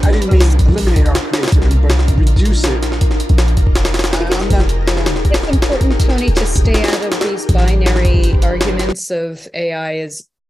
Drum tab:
HH |x---x-x-x-x-x---o---x-x-x---x-xx|x---x---x---x---x---x---x---x---|x---x-x-x-x-x---x-x-xxx-x---x---|x---x---x---x---x-x---x-x---x---|
SD |--o-----o---------o-----o---o-oo|--o-----o-o-------------o---o-o-|--o-----o-------o-o-ooo-o---o-o-|--o-----o-o-o-o---o-o---o-o---o-|
BD |o-----------o-o-----o-----------|o-----------o-o---o-------------|o-----------o-o-----------------|o---------------o-----o-----o---|

HH |x---x-x-x-x-x---x-xxx-x-x-x-----|x---x---x---x---x---x---x---x---|
SD |--o-----o-------o-ooo---o-o-----|--o-----o-o-------------o---o-o-|
BD |o-----------o-o-----------------|o-----------o-o---o-------------|